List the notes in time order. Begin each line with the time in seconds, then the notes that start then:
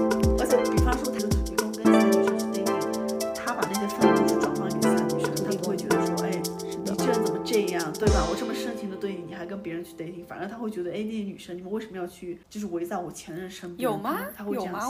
Already playing: A3 E4 G4 C5
0.11 cross-stick, shaker
0.23 kick, shaker
0.38 shaker
0.49 A3 E4 G4 B4, shaker
0.59 C5
0.65 shaker
0.77 kick, shaker
0.92 cross-stick, shaker
1.05 shaker
1.19 shaker
1.31 kick, shaker
1.46 shaker
1.58 cross-stick, shaker
1.74 shaker
1.85 A3 E4 G4 C#5, shaker
1.94 D5
2.00 shaker
2.12 shaker
2.27 cross-stick, shaker
2.39 shaker
2.54 shaker
2.66 A3 E4 G4 C5, shaker
2.81 shaker
2.94 shaker
3.08 shaker
3.21 E5, shaker
3.35 shaker
3.47 A5, shaker
3.62 E5, cross-stick, shaker
3.74 G5 C6, shaker
3.89 A5, shaker
4.01 D3 A3 E4 F4 G4 C5, shaker
4.16 shaker
4.28 shaker
4.43 cross-stick, shaker
4.55 shaker
4.70 shaker
4.82 D3 A3 E4 F4 G4 B4, shaker
4.97 shaker
5.10 shaker
5.24 cross-stick, shaker
5.37 shaker
5.51 shaker
5.63 shaker
5.78 shaker
5.90 F3 E4 G4 A4, cross-stick, shaker
6.06 shaker
6.18 shaker
6.32 shaker
6.45 shaker
6.59 shaker
6.72 shaker
6.87 shaker
6.98 F3 E4 G4 G#4, shaker
7.08 A4
7.14 shaker
7.26 shaker
7.53 shaker
7.68 shaker
7.80 shaker
7.95 shaker
8.03 A3 E4
8.07 G4, kick, crash
8.13 C5